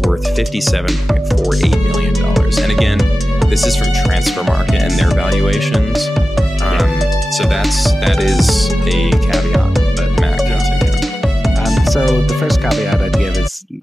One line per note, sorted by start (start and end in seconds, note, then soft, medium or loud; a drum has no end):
0.00 0.44 G1 loud
0.00 1.47 D3 medium
0.00 1.48 B3 medium
0.00 1.48 G4 medium
0.00 0.21 B4 loud
0.00 kick loud
0.00 closed hi-hat medium
0.25 0.65 D5 medium
0.25 closed hi-hat medium
0.36 closed hi-hat soft
0.46 closed hi-hat medium
0.67 1.08 G1 loud
0.67 1.07 C#5 medium
0.67 kick medium
0.67 closed hi-hat medium
0.88 snare loud
0.88 closed hi-hat medium
1.09 1.30 G1 loud
1.09 1.27 D5 medium
1.09 kick medium
1.30 1.62 G1 loud
1.30 1.70 B4 medium
1.30 kick medium
1.30 closed hi-hat medium
1.37 closed hi-hat medium
1.45 closed hi-hat medium
1.51 1.72 D3 soft
1.51 1.73 B3 soft
1.51 1.73 G4 medium
1.51 open hi-hat medium
1.63 1.72 G2 loud
1.63 kick loud
1.71 2.34 F#1 loud
1.71 4.64 F#3 medium
1.71 4.64 A3 medium
1.71 4.65 G#4 medium
1.71 1.90 A4 loud
1.71 2.12 C#5 loud
1.71 kick loud
1.71 closed hi-hat medium
1.94 2.34 G#4 medium
1.94 closed hi-hat medium
2.15 2.35 B4 medium
2.15 closed hi-hat medium
2.36 2.77 F#1 loud
2.36 2.54 A4 medium
2.36 2.96 C#5 medium
2.36 kick medium
2.36 closed hi-hat medium
2.57 2.75 C#5 medium
2.57 snare loud
2.57 closed hi-hat medium
2.78 2.99 F#2 loud
2.78 2.96 C#5 medium
2.78 kick medium
2.99 3.40 F#1 loud
2.99 3.39 B4 medium
2.99 3.20 D5 medium
2.99 kick loud
2.99 closed hi-hat medium
3.21 3.41 C#5 medium
3.21 closed hi-hat medium
3.41 4.03 F#1 loud
3.41 3.59 A4 loud
3.41 4.43 F#5 loud
3.41 kick loud
3.41 closed hi-hat medium
3.63 4.03 C#5 medium
3.63 closed hi-hat medium
3.84 closed hi-hat medium
4.05 4.25 F#1 loud
4.05 4.45 B4 medium
4.05 kick loud
4.05 closed hi-hat soft
4.11 closed hi-hat medium
4.16 closed hi-hat medium
4.21 closed hi-hat medium
4.26 snare loud
4.26 closed hi-hat medium
4.47 4.68 F#1 loud
4.47 4.65 C#5 medium
4.47 4.67 E5 loud
4.47 kick loud
4.68 5.00 F#1 loud
4.68 5.10 F#3 medium
4.68 5.11 A3 soft
4.68 5.11 C#4 medium
4.68 5.08 E5 medium
4.68 4.89 F#5 medium
4.68 kick loud
4.68 closed hi-hat medium
4.80 closed hi-hat medium
4.90 5.10 A5 medium
4.90 open hi-hat medium
5.01 5.10 F#1 loud
5.01 kick loud
5.09 5.51 G1 loud
5.09 8.23 D3 medium
5.09 8.24 B3 medium
5.09 8.24 G4 medium
5.09 5.50 D5 loud
5.09 5.28 D5 loud
5.09 kick loud
5.09 closed hi-hat medium
5.32 5.72 B4 medium
5.32 closed hi-hat medium
5.53 5.73 C#5 medium
5.53 closed hi-hat medium
5.74 5.94 G1 loud
5.74 5.92 C#5 medium
5.74 6.34 D5 medium
5.74 kick medium
5.74 closed hi-hat medium
5.95 6.12 D5 medium
5.95 snare loud
5.95 closed hi-hat medium
6.16 6.37 G1 loud
6.16 6.34 D5 medium
6.16 kick medium
6.37 6.78 G1 loud
6.37 6.77 C#5 medium
6.37 6.58 E5 loud
6.37 kick loud
6.37 closed hi-hat medium
6.59 6.79 D5 medium
6.59 closed hi-hat medium
6.80 7.20 G1 loud
6.80 6.97 B4 loud
6.80 7.81 A5 loud
6.80 kick loud
6.80 closed hi-hat medium
7.01 7.41 D5 medium
7.01 closed hi-hat medium
7.12 closed hi-hat soft
7.22 closed hi-hat medium
7.43 7.84 G1 loud
7.43 7.83 C#5 medium
7.43 kick medium
7.43 closed hi-hat medium
7.54 cross-stick medium
7.64 snare loud
7.64 closed hi-hat medium
7.85 8.06 G1 loud
7.85 8.03 D5 medium
7.85 8.45 G5 medium
7.85 kick loud
8.06 8.38 G1 loud
8.06 8.46 B4 medium
8.06 kick medium
8.06 closed hi-hat medium
8.14 closed hi-hat medium
8.18 cross-stick medium
8.18 closed hi-hat medium
8.27 8.48 D3 soft
8.27 8.49 B3 soft
8.27 8.49 G4 medium
8.27 open hi-hat medium
8.39 8.48 G2 loud
8.39 kick loud
8.48 9.10 F#1 loud
8.48 11.40 F#3 medium
8.48 11.41 A3 medium
8.48 11.41 G#4 medium
8.48 8.66 A4 loud
8.48 8.89 C#5 loud
8.48 kick loud
8.48 closed hi-hat medium
8.70 9.10 G#4 medium
8.70 closed hi-hat medium
8.91 9.11 B4 medium
8.91 closed hi-hat medium
9.12 9.53 F#1 loud
9.12 9.30 A4 medium
9.12 9.72 C#5 medium
9.12 kick loud
9.12 closed hi-hat medium
9.33 9.51 C#5 medium
9.33 snare loud
9.33 closed hi-hat medium
9.54 9.75 F#2 loud
9.54 9.72 C#5 medium
9.54 kick medium
9.75 10.16 F#1 loud
9.75 10.15 B4 medium
9.75 9.96 D5 medium
9.75 kick loud
9.75 closed hi-hat medium
9.97 10.17 C#5 medium
9.97 closed hi-hat medium
10.18 10.79 F#1 loud
10.18 10.35 A4 loud
10.18 11.19 F#5 loud
10.18 kick loud
10.18 closed hi-hat medium
10.39 10.79 C#5 medium
10.39 closed hi-hat medium
10.60 closed hi-hat medium
10.81 11.01 F#1 loud
10.81 11.21 B4 medium
10.81 kick medium
10.81 closed hi-hat soft
10.87 closed hi-hat soft
10.92 closed hi-hat medium
10.97 closed hi-hat medium
11.02 snare loud
11.02 closed hi-hat medium
11.23 11.44 F#1 loud
11.23 11.41 C#5 medium
11.23 11.43 E5 medium
11.23 kick medium
11.44 11.76 F#1 loud
11.44 11.86 F#3 medium
11.44 11.87 A3 medium
11.44 11.87 C#4 medium
11.44 11.84 E5 medium
11.44 11.65 F#5 medium
11.44 kick loud
11.44 closed hi-hat medium
11.56 closed hi-hat medium
11.66 11.86 A5 medium
11.66 open hi-hat medium
11.77 11.86 F#1 loud
11.77 kick loud
11.86 12.27 G1 loud
11.86 13.49 D3 medium
11.86 13.49 B3 medium
11.86 13.49 G4 medium
11.86 12.27 D5 loud
11.86 12.05 D5 loud
11.86 kick loud
11.86 closed hi-hat medium
12.08 12.48 B4 medium
12.08 closed hi-hat medium
12.29 12.49 C#5 medium
12.29 closed hi-hat medium
12.50 12.70 G1 loud
12.50 12.68 C#5 medium
12.50 13.10 D5 medium
12.50 kick medium
12.50 closed hi-hat medium
12.71 12.89 D5 medium
12.71 snare loud
12.71 closed hi-hat medium
12.92 13.13 G1 loud
12.92 13.10 D5 medium
12.92 kick loud
13.13 13.49 G1 loud
13.13 13.49 C#5 medium
13.13 13.34 E5 loud
13.13 kick loud
13.13 closed hi-hat medium
13.35 13.49 D5 medium
13.35 closed hi-hat medium